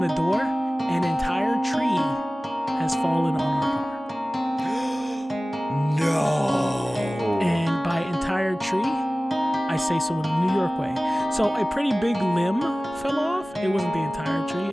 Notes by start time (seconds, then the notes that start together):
Already playing: A#3 C4
0.09 D#4
0.33 C4
0.80 A#3
1.02 C4
1.26 A#3
1.73 D#4
1.97 C#4
2.44 A#3
2.67 C4
2.92 A#3
3.39 D#4
3.62 C#4
4.10 A#3
4.34 C4
4.58 A#3
5.30 G#3
5.53 A#3
6.01 C#4
6.25 F4
6.48 C#4
6.95 G#3
7.19 A#3
7.66 C#4
7.90 F4
8.13 C#4
8.60 A#3
8.84 C4
9.31 D#4
9.54 G4
9.77 D#4
10.24 A#3
10.48 C4
10.96 D#4
11.19 G4
11.44 D#4
11.91 G#3
12.15 A#3
12.61 C#4
12.84 F4
13.09 C#4
13.55 G#3
13.79 A#3
14.26 C#4
14.50 F4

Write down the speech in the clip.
the door. An entire tree has fallen on our car. no. And by entire tree, I say so in the New York way. So a pretty big limb fell off. It wasn't the entire tree.